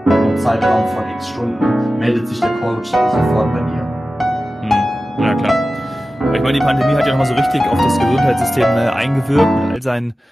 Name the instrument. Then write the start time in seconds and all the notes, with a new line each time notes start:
grand piano
Already playing: F#4 D5 E5
0.06 F#2 C#3 G#3 A3 B3 E4
0.10 E4 B4 C#5 E5
0.62 F#4 B4 C#5 F#5
1.61 B2 A3 C#4 D#4
2.42 F4 F5
2.93 F#4 B4 D#5 F#5
3.13 E2 B2 D#3 G#3
3.17 A#2 F#4
4.20 F#5
4.71 G#5
5.18 C#3 E3 A#3 G#4
5.49 E5
6.21 C#2 C#3 B3
6.26 E4
6.60 F#5
6.81 D#5
7.01 E5
7.20 F5
7.37 F#5
7.60 G#5
7.72 F#2 E3
7.79 A#3 A#5
7.83 D4
8.00 G5
8.18 F#5
8.41 F5
8.60 C#5 E5
9.35 F#2 F#3 A3 E5 A5
9.40 E4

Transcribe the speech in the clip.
einem Zeitraum von x Stunden meldet sich der Coach sofort bei dir. Hm. Ja, klar. Ich meine, die Pandemie hat ja nochmal so richtig auf das Gesundheitssystem ne, eingewirkt, mit all seinen,